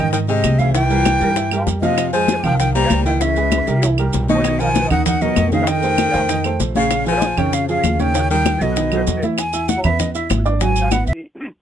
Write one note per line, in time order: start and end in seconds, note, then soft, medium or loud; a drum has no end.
0.00 0.41 G#2 medium
0.00 0.12 D#3 medium
0.00 0.23 D#3 medium
0.00 0.23 D#4 medium
0.00 0.23 D#5 medium
0.00 0.11 G5 medium
0.12 0.20 D#3 medium
0.12 0.18 G5 medium
0.12 high bongo medium
0.12 high conga soft
0.12 maracas medium
0.28 0.61 C3 medium
0.28 0.54 G#3 medium
0.28 0.54 G4 medium
0.28 0.54 G#4 medium
0.28 0.60 D#5 medium
0.28 high bongo soft
0.28 high conga soft
0.28 maracas soft
0.44 1.15 C2 medium
0.44 high bongo soft
0.44 low bongo medium
0.44 high conga medium
0.44 claves medium
0.44 maracas medium
0.59 0.73 C#3 medium
0.59 0.72 E3 medium
0.59 0.72 E4 medium
0.59 0.72 E5 medium
0.59 0.73 F5 medium
0.59 high bongo soft
0.59 high conga medium
0.59 maracas soft
0.74 1.63 E3 medium
0.74 0.87 E3 medium
0.74 0.88 E4 medium
0.74 0.88 E5 medium
0.74 1.63 G5 loud
0.74 high bongo medium
0.74 maracas medium
0.90 1.15 G3 medium
0.90 1.15 G4 medium
0.90 1.15 A#4 medium
0.90 high conga soft
0.90 maracas soft
1.05 high bongo medium
1.05 high conga medium
1.05 claves medium
1.05 maracas medium
1.21 1.64 G2 medium
1.21 1.34 G3 medium
1.21 1.34 G4 medium
1.21 1.34 A#4 medium
1.21 high bongo soft
1.21 high conga soft
1.21 maracas soft
1.36 1.49 E3 medium
1.36 1.49 E4 medium
1.36 1.49 E5 medium
1.36 high bongo medium
1.36 high conga soft
1.36 maracas medium
1.51 1.77 G3 medium
1.51 1.77 G4 medium
1.51 1.77 A#4 medium
1.51 high bongo soft
1.51 high conga soft
1.51 claves medium
1.51 maracas soft
1.67 2.38 F2 medium
1.67 high bongo soft
1.67 low bongo medium
1.67 high conga soft
1.67 maracas medium
1.81 2.11 C3 medium
1.81 2.08 F3 medium
1.81 2.08 F4 medium
1.81 2.10 D#5 medium
1.81 2.08 F5 medium
1.81 high bongo soft
1.81 high conga medium
1.81 maracas soft
1.98 high bongo medium
1.98 high conga soft
1.98 claves medium
1.98 maracas medium
2.12 2.45 F3 medium
2.12 2.39 G#3 medium
2.12 2.39 G#4 medium
2.12 2.39 C5 medium
2.12 2.45 G#5 loud
2.12 high conga soft
2.12 maracas soft
2.28 high bongo medium
2.28 high conga medium
2.28 maracas medium
2.43 2.87 C2 medium
2.43 2.59 D#3 medium
2.43 2.69 F3 medium
2.43 2.69 F4 medium
2.43 2.70 F5 medium
2.43 2.58 G5 loud
2.43 high bongo soft
2.43 high conga soft
2.43 low conga medium
2.43 claves medium
2.43 maracas soft
2.59 2.74 D#3 medium
2.59 2.73 G5 medium
2.59 high bongo medium
2.59 high conga soft
2.59 maracas medium
2.74 3.03 G3 medium
2.74 3.00 A#3 medium
2.74 3.00 G4 medium
2.74 3.01 C5 medium
2.74 3.03 A#5 loud
2.74 high bongo soft
2.74 high conga soft
2.74 maracas soft
2.90 3.62 C#2 medium
2.90 high bongo soft
2.90 low bongo medium
2.90 high conga medium
2.90 claves medium
2.90 maracas medium
3.05 3.22 D#3 medium
3.05 3.19 E3 medium
3.05 3.19 E4 medium
3.05 3.19 E5 medium
3.05 3.22 G5 medium
3.05 high bongo soft
3.05 high conga medium
3.05 maracas soft
3.21 3.86 C#3 medium
3.21 3.34 E3 medium
3.21 3.34 E4 medium
3.21 3.86 E5 medium
3.21 3.34 E5 medium
3.21 high bongo medium
3.21 high conga soft
3.21 maracas medium
3.36 3.62 G#3 medium
3.36 3.62 G#4 medium
3.36 3.62 B4 medium
3.36 high conga soft
3.36 maracas soft
3.52 high bongo medium
3.52 high conga medium
3.52 claves medium
3.52 maracas medium
3.67 4.10 C2 medium
3.67 3.80 G3 medium
3.67 3.80 G4 medium
3.67 3.80 A#4 medium
3.67 high bongo soft
3.67 high conga soft
3.67 maracas soft
3.83 3.96 E3 medium
3.83 3.96 E4 medium
3.83 3.96 E5 medium
3.83 high bongo medium
3.83 high conga soft
3.83 maracas medium
3.98 4.24 G3 medium
3.98 4.24 G4 medium
3.98 4.24 A#4 medium
3.98 high bongo soft
3.98 high conga soft
3.98 claves medium
3.98 maracas soft
4.13 4.85 B1 medium
4.13 high bongo soft
4.13 low bongo medium
4.13 high conga soft
4.13 maracas medium
4.29 4.61 B2 medium
4.29 4.54 D#3 medium
4.29 4.55 D#4 medium
4.29 4.61 D#5 medium
4.29 4.55 D#5 medium
4.29 high bongo soft
4.29 high conga medium
4.29 maracas soft
4.44 high bongo medium
4.44 high conga soft
4.44 claves medium
4.44 maracas medium
4.59 4.85 D#3 medium
4.59 4.90 F3 medium
4.59 4.86 A#4 medium
4.59 4.85 F#5 medium
4.59 4.90 G#5 loud
4.59 high conga soft
4.59 maracas soft
4.75 high bongo medium
4.75 high conga medium
4.75 maracas medium
4.90 5.34 D#2 medium
4.90 5.16 D#3 medium
4.90 5.05 D#3 medium
4.90 5.16 D#4 medium
4.90 5.16 D#5 medium
4.90 5.05 F#5 loud
4.90 high bongo soft
4.90 high conga soft
4.90 low conga medium
4.90 claves medium
4.90 maracas soft
5.06 5.23 D#3 medium
5.06 5.23 F#5 medium
5.06 high bongo medium
5.06 high conga soft
5.06 low conga medium
5.06 maracas medium
5.21 5.51 B2 medium
5.21 5.47 F#3 medium
5.21 5.47 F#4 medium
5.21 5.47 A#4 medium
5.21 5.52 D#5 loud
5.21 high bongo soft
5.21 high conga soft
5.21 maracas soft
5.36 6.09 F2 medium
5.36 high bongo soft
5.36 low bongo medium
5.36 high conga medium
5.36 claves medium
5.36 maracas medium
5.52 5.69 C#3 medium
5.52 5.65 D#3 medium
5.52 5.65 D#4 medium
5.52 5.66 D#5 medium
5.52 5.69 F5 medium
5.52 high bongo soft
5.52 high conga medium
5.52 maracas soft
5.67 6.60 D#3 loud
5.67 5.81 D#3 medium
5.67 5.81 D#4 medium
5.67 5.81 D#5 medium
5.67 6.60 G5 loud
5.67 high bongo medium
5.67 maracas medium
5.83 6.09 A3 medium
5.83 6.09 A4 medium
5.83 6.09 C5 medium
5.83 high conga soft
5.83 maracas soft
5.98 high bongo medium
5.98 high conga medium
5.98 claves medium
5.98 maracas medium
6.14 6.57 F2 medium
6.14 6.27 A3 medium
6.14 6.27 A4 medium
6.14 6.27 C5 medium
6.14 high bongo soft
6.14 high conga soft
6.14 maracas soft
6.29 6.42 D#3 medium
6.29 6.42 D#4 medium
6.29 6.42 D#5 medium
6.29 high bongo medium
6.29 high conga soft
6.29 maracas medium
6.44 6.70 A3 medium
6.44 6.70 A4 medium
6.44 6.71 C5 medium
6.44 high bongo soft
6.44 high conga soft
6.44 claves medium
6.44 maracas soft
6.60 7.32 A#1 medium
6.60 high bongo soft
6.60 low bongo medium
6.60 high conga soft
6.60 maracas medium
6.75 7.01 C#3 medium
6.75 7.05 C#3 medium
6.75 7.01 C#4 medium
6.75 7.01 C#5 medium
6.75 7.05 F5 medium
6.75 high bongo soft
6.75 high conga medium
6.75 maracas soft
6.91 high bongo medium
6.91 high conga soft
6.91 claves medium
6.91 maracas medium
7.06 7.32 F3 medium
7.06 7.39 F3 medium
7.06 7.32 F4 medium
7.06 7.32 G#4 medium
7.06 7.40 G#5 loud
7.06 high conga soft
7.06 maracas soft
7.22 high bongo medium
7.22 high conga loud
7.22 maracas medium
7.37 7.80 F2 loud
7.37 7.63 C#3 medium
7.37 7.55 D#3 medium
7.37 7.63 C#4 medium
7.37 7.63 C#5 medium
7.37 7.55 G5 medium
7.37 high bongo soft
7.37 high conga soft
7.37 low conga medium
7.37 claves medium
7.37 maracas soft
7.53 7.68 C#3 medium
7.53 7.69 F5 medium
7.53 high bongo medium
7.53 high conga soft
7.53 maracas medium
7.69 7.92 C#3 medium
7.69 7.94 F3 medium
7.69 7.94 F4 medium
7.69 7.94 G#4 medium
7.69 7.93 F5 medium
7.69 high bongo soft
7.69 high conga soft
7.69 maracas soft
7.84 8.55 D#2 medium
7.84 high bongo soft
7.84 low bongo medium
7.84 high conga medium
7.84 claves medium
7.84 maracas medium
7.92 8.01 C#3 medium
7.92 8.02 F5 medium
7.99 8.12 C#3 medium
7.99 8.30 D#3 medium
7.99 8.12 C#4 medium
7.99 8.12 C#5 medium
7.99 8.30 G5 medium
7.99 high bongo soft
7.99 high conga medium
7.99 maracas soft
8.14 8.27 C#3 medium
8.14 8.28 C#4 medium
8.14 8.28 C#5 medium
8.14 high bongo medium
8.14 maracas medium
8.30 8.63 D#3 medium
8.30 8.56 G3 medium
8.30 8.56 G4 medium
8.30 8.56 A#4 medium
8.30 8.63 G5 medium
8.30 high conga soft
8.30 maracas soft
8.46 high bongo medium
8.46 high conga medium
8.46 claves medium
8.46 maracas medium
8.61 9.04 B1 medium
8.61 9.23 B2 medium
8.61 8.74 F#3 medium
8.61 8.74 F#4 medium
8.61 8.74 A4 medium
8.61 9.23 D#5 medium
8.61 high bongo soft
8.61 high conga soft
8.61 maracas soft
8.76 8.89 D#3 medium
8.76 8.89 D#4 medium
8.76 8.89 D#5 medium
8.76 high bongo medium
8.76 high conga soft
8.76 maracas medium
8.92 9.17 F#3 medium
8.92 9.17 F#4 medium
8.92 9.18 A4 medium
8.92 high bongo soft
8.92 high conga soft
8.92 claves medium
8.92 maracas soft
9.07 9.79 E2 medium
9.07 high bongo soft
9.07 low bongo medium
9.07 high conga soft
9.07 maracas medium
9.22 9.35 E3 medium
9.22 9.36 E4 medium
9.22 9.36 E5 medium
9.22 high bongo soft
9.22 high conga medium
9.22 maracas soft
9.38 9.70 G#5 medium
9.38 high bongo medium
9.38 high conga soft
9.38 claves medium
9.38 maracas medium
9.53 9.79 E4 medium
9.53 9.79 E5 medium
9.53 9.79 E6 medium
9.53 high conga soft
9.53 maracas medium
9.68 9.83 F#5 medium
9.68 high bongo medium
9.68 high conga medium
9.68 maracas medium
9.84 10.27 E2 medium
9.84 10.09 B3 medium
9.84 10.09 B4 medium
9.84 10.01 E5 medium
9.84 10.10 B5 medium
9.84 high conga soft
9.84 low conga medium
9.84 claves medium
9.84 maracas soft
9.99 10.14 D#5 medium
9.99 high bongo medium
9.99 high conga soft
9.99 low conga medium
9.99 maracas medium
10.14 10.40 E4 medium
10.14 10.29 E5 medium
10.14 10.40 E5 medium
10.14 10.41 E6 medium
10.14 high conga soft
10.14 maracas medium
10.30 11.02 G#1 medium
10.30 high bongo medium
10.30 low bongo medium
10.30 high conga medium
10.30 claves medium
10.30 maracas medium
10.45 10.58 D4 medium
10.45 10.58 D5 medium
10.45 10.59 D6 medium
10.45 maracas soft
10.61 10.86 F#3 medium
10.61 10.87 F#4 medium
10.61 10.87 F#5 medium
10.61 10.93 G#5 medium
10.61 high bongo medium
10.61 high conga soft
10.61 maracas medium
10.76 high bongo soft
10.76 high conga soft
10.76 maracas medium
10.91 11.13 B3 medium
10.91 11.13 B4 medium
10.91 11.07 F#5 medium
10.91 11.13 B5 medium
10.91 high bongo medium
10.91 high conga medium
10.91 claves medium
10.91 maracas medium
11.07 11.13 C#2 medium
11.07 11.13 E5 medium
11.07 high bongo soft
11.07 high conga soft
11.07 maracas soft